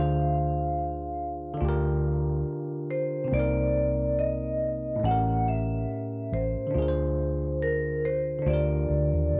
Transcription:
0.00 1.57 D2 medium
0.00 1.52 D3 medium
0.00 1.55 D4 medium
0.00 1.59 F4 medium
0.00 1.59 G#4 medium
0.00 1.61 C5 medium
0.00 1.57 F5 medium
1.53 3.25 D3 medium
1.57 3.27 D4 medium
1.57 3.28 F4 medium
1.62 2.43 D2 loud
1.62 3.31 G4 medium
1.69 3.32 A#4 medium
2.90 3.34 C5 medium
3.24 4.96 C3 medium
3.24 4.98 C4 medium
3.32 4.99 C2 loud
3.32 5.00 A#3 medium
3.32 5.02 D#4 medium
3.32 4.21 D5 loud
3.39 5.04 A#4 medium
4.19 5.00 D#5 medium
4.96 6.67 A2 medium
4.96 6.69 A3 medium
5.03 5.85 A1 loud
5.03 6.71 C#4 medium
5.03 6.73 G4 medium
5.03 5.44 F#5 loud
5.11 6.75 A#4 medium
5.48 6.35 E5 medium
6.32 6.55 A1 medium
6.32 7.65 C5 medium
6.67 8.37 D3 medium
6.67 8.41 D4 medium
6.75 8.42 D2 loud
6.75 8.42 F4 medium
6.75 8.44 G#4 medium
6.82 6.86 A#4 medium
6.88 8.50 C5 medium
7.63 8.05 A#4 medium
8.05 8.48 C5 medium
8.39 9.39 D3 medium
8.39 9.39 D4 medium
8.46 8.87 D2 loud
8.46 9.39 F4 medium
8.46 9.39 G4 medium
8.46 9.39 D5 medium
8.54 9.39 A#4 medium
8.89 9.12 D2 medium
9.14 9.31 D#2 medium
9.33 9.39 F1 medium

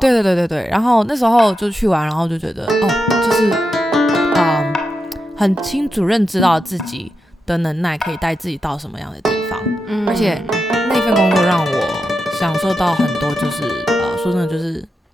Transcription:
0.00 0.47 D4 medium
0.00 0.45 D5 medium
1.39 taiko rim medium
2.68 2.87 A3 medium
2.68 2.95 A4 medium
2.89 3.07 A#3 medium
2.89 3.10 A#4 medium
3.08 3.29 A#3 medium
3.08 3.37 A#4 medium
3.08 taiko high medium
3.31 3.49 A3 medium
3.31 4.08 A4 medium
3.51 3.89 F3 medium
3.51 3.79 F4 medium
3.73 4.21 E4 medium
3.92 4.11 D3 medium
3.92 6.36 D4 medium
4.09 5.99 A4 medium
4.13 4.32 F3 medium
4.13 4.41 F4 medium
4.32 5.54 E3 medium
4.32 6.62 E4 medium
4.75 taiko rim medium
5.57 5.96 F3 medium
6.40 taiko high medium
6.80 taiko rim soft
6.80 taiko high soft
8.01 taiko rim medium
9.25 10.03 A3 medium
9.25 10.52 A4 medium
9.66 taiko high medium
10.07 10.45 A#3 medium
10.49 10.68 A3 medium
10.49 10.79 A4 loud
10.70 10.89 A#3 medium
10.70 12.57 A#4 medium
10.91 11.09 D4 medium
10.91 11.36 D5 medium
11.12 11.31 E4 medium
11.12 12.65 E5 medium
11.31 13.85 D4 medium
11.31 taiko rim medium
11.36 11.42 D5 medium
11.43 11.51 D5 medium
11.51 11.58 D5 medium
11.58 11.65 D5 medium
11.66 11.72 D5 medium
11.73 11.81 D5 medium
11.81 11.88 D5 medium
11.89 11.94 D5 medium
11.94 12.03 D5 medium
12.03 12.09 D5 medium
12.09 12.18 D5 medium
12.19 12.25 D5 medium
12.26 12.32 D5 medium
12.33 12.40 D5 soft
12.40 12.48 D5 medium
12.48 12.54 D5 soft
12.54 12.62 D5 medium
12.62 12.69 D5 soft
12.70 12.77 D5 medium
12.77 12.87 D5 soft
12.87 12.92 D5 medium
12.92 12.99 D5 soft
12.99 13.08 D5 medium
12.99 taiko high medium
13.08 13.14 D5 medium
13.15 13.22 D5 medium
13.22 13.29 D5 medium
13.30 13.36 D5 medium
13.36 13.44 D5 soft
13.42 13.51 D5 medium
13.42 taiko rim soft
13.42 taiko high soft
13.51 13.62 D5 soft
13.62 13.69 D5 medium
13.69 14.62 D5 medium
13.87 14.62 A#3 medium
13.87 14.62 A#4 medium

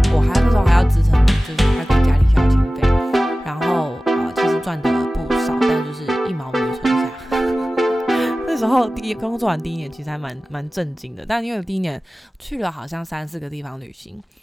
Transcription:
0.00 0.27 G1 medium
0.00 0.31 B3 medium
0.00 0.32 E4 medium
0.00 0.32 G4 medium
0.00 closed hi-hat medium
0.04 snare medium
0.35 0.60 E1 medium
0.35 0.64 B3 medium
0.35 0.64 E4 medium
0.35 0.64 G4 medium
0.35 closed hi-hat medium
0.66 1.40 G1 loud
0.66 0.86 B3 loud
0.66 0.86 G4 medium
0.66 0.86 A4 loud
0.66 kick loud
1.13 1.32 B3 medium
1.13 1.32 G4 medium
1.13 1.32 A4 medium
1.13 kick loud
1.28 snare loud
1.28 clap medium
1.58 1.72 G1 medium
1.58 1.78 B3 medium
1.58 1.78 G4 medium
1.58 1.79 A4 medium
1.58 snare loud
1.58 clap medium
1.89 2.28 F1 medium
1.89 2.09 C4 medium
1.89 2.09 F4 medium
1.89 2.10 A4 loud
2.21 kick medium
2.37 2.62 G1 medium
2.37 2.79 C4 medium
2.37 2.79 F4 medium
2.37 2.79 A4 medium
2.37 cross-stick medium
2.82 2.96 F1 medium
2.82 3.11 C4 medium
2.82 3.11 F4 medium
2.82 3.11 A4 medium
3.13 3.33 B3 loud
3.13 3.33 E4 medium
3.13 3.33 G4 loud
3.60 3.79 B3 medium
3.60 3.79 E4 medium
3.60 3.79 G4 medium
4.06 4.26 B3 medium
4.06 4.26 E4 medium
4.06 4.26 G4 medium
4.37 4.57 B3 medium
4.37 4.57 E4 medium
4.37 4.57 G4 loud
4.84 5.26 B3 medium
4.84 5.26 E4 medium
4.84 5.27 G4 medium
5.30 5.58 B3 medium
5.30 5.59 E4 medium
5.30 5.59 G4 medium
5.61 5.81 B3 medium
5.61 5.81 G4 medium
5.61 5.81 A4 loud
6.08 6.26 B3 medium
6.08 6.27 G4 medium
6.08 6.27 A4 medium
6.53 6.73 B3 medium
6.53 6.73 G4 medium
6.53 6.74 A4 medium
6.84 7.04 C4 medium
6.84 7.04 F4 medium
6.84 7.04 A4 loud
7.32 7.74 C4 medium
7.32 7.74 F4 medium
7.32 7.74 A4 medium
7.77 8.06 C4 medium
7.77 8.06 F4 medium
7.77 8.06 A4 medium
8.08 12.01 B3 medium
8.08 12.02 E4 medium
8.08 12.02 G4 loud

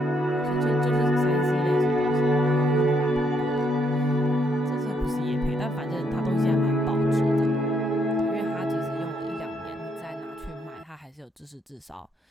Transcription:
0.00 4.87 D3 medium
0.00 4.88 B3 medium
0.00 0.31 E4 medium
0.00 4.88 F#4 medium
0.00 4.88 A4 medium
4.90 9.46 C#3 medium
5.07 9.47 A3 medium
5.19 9.46 E4 medium
5.31 9.45 G#4 medium

